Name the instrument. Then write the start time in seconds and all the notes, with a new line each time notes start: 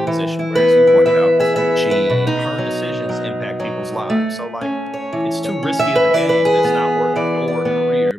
steel-string acoustic guitar
0.07 E3
0.39 E4
0.55 B3 B4
0.87 E4
1.06 E3 E5
1.39 G#4 E5
1.56 B3 E5
1.90 E4 B4
2.10 B2
2.27 D#4
2.58 F#3
3.09 F#3
3.60 F#3
4.10 A3
4.61 C#4
4.94 C#5
5.13 E3
5.44 C#5
5.63 C#4
5.79 E5
5.96 B4
6.14 E3 D5
6.29 B4
6.45 G#4
6.64 B3
7.16 E3 D5
7.48 D5
7.65 B3